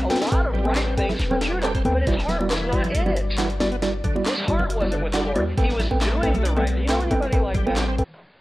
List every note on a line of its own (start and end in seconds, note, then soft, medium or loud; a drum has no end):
0.00 2.03 G3 medium
0.00 2.04 C4 medium
0.00 2.04 B4 medium
0.10 0.17 C4 medium
0.10 0.17 A4 medium
0.10 0.17 B4 medium
0.10 0.17 G5 loud
0.10 snare medium
0.10 closed hi-hat medium
0.10 high conga medium
0.16 snare medium
0.16 closed hi-hat medium
0.21 0.26 E4 medium
0.21 snare medium
0.21 closed hi-hat medium
0.27 snare medium
0.27 closed hi-hat medium
0.32 1.05 A1 loud
0.32 0.39 C4 medium
0.32 0.39 A4 medium
0.32 0.39 B4 medium
0.32 0.39 G5 loud
0.32 kick loud
0.32 closed hi-hat medium
0.54 0.65 G3 medium
0.54 low conga medium
0.65 0.72 C4 medium
0.65 0.72 A4 medium
0.65 0.72 B4 medium
0.65 0.72 G5 medium
0.65 high conga medium
0.75 0.86 G4 medium
0.75 snare loud
0.75 clap loud
0.75 closed hi-hat medium
0.87 0.95 C4 medium
0.97 1.04 C4 medium
0.97 1.04 A4 medium
0.97 1.04 B4 medium
0.97 1.04 G5 medium
0.97 kick loud
0.97 closed hi-hat medium
1.09 1.14 E4 medium
1.09 snare soft
1.09 low conga medium
1.19 1.82 E1 medium
1.19 snare soft
1.19 closed hi-hat medium
1.31 1.37 C4 medium
1.31 1.37 A4 medium
1.31 1.37 B4 medium
1.31 1.37 G5 medium
1.31 high conga medium
1.31 low conga medium
1.41 1.52 G3 medium
1.41 snare loud
1.41 closed hi-hat medium
1.63 1.70 C4 medium
1.63 1.74 G4 medium
1.63 1.70 A4 medium
1.63 1.70 B4 medium
1.63 1.70 A5 medium
1.63 clap loud
1.63 closed hi-hat soft
1.75 1.82 C4 medium
1.75 kick medium
1.75 closed hi-hat medium
1.85 2.03 D2 medium
1.85 1.92 C4 medium
1.85 1.92 A4 medium
1.85 1.92 B4 medium
1.85 1.92 G5 loud
1.85 closed hi-hat medium
1.85 high conga medium
2.06 2.80 E1 loud
2.06 2.15 E3 medium
2.06 8.04 G3 medium
2.06 2.14 G3 medium
2.06 2.14 E4 medium
2.06 5.54 F#4 medium
2.06 2.14 F#4 medium
2.06 5.54 D5 medium
2.06 2.14 D5 medium
2.06 kick loud
2.06 closed hi-hat medium
2.19 snare soft
2.29 2.37 B3 medium
2.29 snare soft
2.29 closed hi-hat medium
2.29 low conga medium
2.40 2.47 G3 medium
2.40 2.47 E4 medium
2.40 2.47 F#4 medium
2.40 2.47 D5 medium
2.40 high conga medium
2.51 2.94 E3 medium
2.51 snare loud
2.51 clap loud
2.51 closed hi-hat medium
2.73 2.80 G3 medium
2.73 2.80 E4 medium
2.73 2.80 F#4 medium
2.73 2.80 D5 medium
2.73 kick medium
2.73 closed hi-hat medium
2.84 closed hi-hat soft
2.84 low conga loud
2.94 4.01 G1 medium
2.94 3.03 A3 medium
2.94 closed hi-hat medium
3.06 3.14 E3 medium
3.06 3.12 G3 medium
3.06 3.12 E4 medium
3.06 3.12 F#4 medium
3.06 3.12 D5 medium
3.06 high conga medium
3.06 low conga medium
3.17 closed hi-hat medium
3.38 3.49 E3 medium
3.38 3.45 G3 medium
3.38 3.45 E4 medium
3.38 3.45 F#4 medium
3.38 3.45 F#5 medium
3.38 snare loud
3.38 clap loud
3.38 closed hi-hat medium
3.50 closed hi-hat soft
3.60 3.67 G3 medium
3.60 3.67 E4 medium
3.60 3.67 F#4 medium
3.60 3.67 D5 loud
3.60 snare loud
3.60 closed hi-hat medium
3.60 high conga medium
3.72 3.76 B3 medium
3.72 closed hi-hat soft
3.82 3.89 G3 medium
3.82 3.89 E4 medium
3.82 3.89 F#4 medium
3.82 3.89 D5 loud
3.82 snare loud
3.82 closed hi-hat medium
4.04 4.15 D3 medium
4.04 kick medium
4.04 closed hi-hat medium
4.04 low conga medium
4.16 4.22 G3 medium
4.16 4.22 E4 medium
4.16 4.22 F#4 medium
4.16 4.22 D5 medium
4.16 high conga medium
4.26 4.36 D4 medium
4.26 snare loud
4.26 clap loud
4.26 closed hi-hat medium
4.38 4.45 G3 medium
4.48 5.37 F#1 medium
4.48 4.55 G3 medium
4.48 4.55 E4 medium
4.48 4.55 F#4 medium
4.48 4.55 D5 medium
4.48 kick loud
4.48 closed hi-hat medium
4.59 4.64 B3 medium
4.59 low conga loud
4.70 closed hi-hat medium
4.81 4.88 G3 medium
4.81 4.88 E4 medium
4.81 4.88 F#4 medium
4.81 4.88 D5 medium
4.81 high conga medium
4.81 low conga medium
4.92 5.03 D3 medium
4.92 closed hi-hat medium
5.14 5.21 G3 medium
5.14 5.24 D4 medium
5.14 5.21 E4 medium
5.14 5.21 F#4 medium
5.14 5.21 F#5 loud
5.14 snare loud
5.14 clap loud
5.14 closed hi-hat medium
5.25 5.32 G3 medium
5.36 5.53 E2 medium
5.36 5.42 G3 loud
5.36 5.42 E4 medium
5.36 5.43 F#4 medium
5.36 5.42 D5 loud
5.36 closed hi-hat medium
5.36 high conga medium
5.57 5.87 A1 medium
5.57 5.66 A3 medium
5.57 5.64 C4 medium
5.57 8.04 C4 medium
5.57 5.64 A4 medium
5.57 5.64 B4 medium
5.57 8.04 B4 medium
5.57 5.64 G5 loud
5.57 kick loud
5.57 closed hi-hat medium
5.69 snare soft
5.79 5.88 E4 medium
5.79 snare soft
5.79 closed hi-hat medium
5.79 low conga medium
5.91 6.20 A1 medium
5.91 5.97 C4 medium
5.91 5.97 A4 medium
5.91 5.97 B4 medium
5.91 5.97 G5 medium
5.91 high conga medium
6.01 6.44 A3 medium
6.01 snare loud
6.01 clap loud
6.01 closed hi-hat medium
6.23 7.07 B1 medium
6.23 6.30 C4 medium
6.23 6.30 A4 medium
6.23 6.30 B4 medium
6.23 6.30 G5 medium
6.23 kick loud
6.23 closed hi-hat medium
6.34 closed hi-hat soft
6.34 low conga loud
6.45 6.53 D4 medium
6.45 closed hi-hat medium
6.57 6.64 A3 medium
6.57 6.63 C4 medium
6.57 6.63 A4 medium
6.57 6.63 B4 medium
6.57 6.63 G5 medium
6.57 high conga medium
6.57 low conga medium
6.67 closed hi-hat medium
6.89 7.00 A3 medium
6.89 6.96 C4 medium
6.89 6.96 A4 medium
6.89 6.96 B4 medium
6.89 6.96 G5 loud
6.89 snare loud
6.89 clap loud
6.89 closed hi-hat medium
7.00 closed hi-hat soft
7.11 7.18 C4 loud
7.11 7.18 A4 medium
7.11 7.18 B4 medium
7.11 7.18 G5 loud
7.11 kick medium
7.11 closed hi-hat medium
7.11 high conga medium
7.22 7.27 E4 medium
7.22 closed hi-hat soft
7.33 8.04 A1 loud
7.33 7.40 C4 medium
7.33 7.40 A4 medium
7.33 7.40 B4 medium
7.33 7.40 G5 loud
7.33 kick loud
7.33 closed hi-hat medium
7.54 7.65 G3 medium
7.54 kick medium
7.54 closed hi-hat medium
7.54 low conga medium
7.66 7.72 C4 medium
7.66 7.72 A4 medium
7.66 7.72 B4 medium
7.66 7.72 G5 medium
7.66 high conga loud
7.76 7.87 G4 medium
7.76 snare loud
7.76 clap loud
7.76 closed hi-hat medium
7.88 7.95 C4 medium
7.98 8.04 C4 medium
7.98 8.04 A4 medium
7.98 8.04 B4 medium
7.98 8.04 G5 medium
7.98 kick medium
7.98 closed hi-hat medium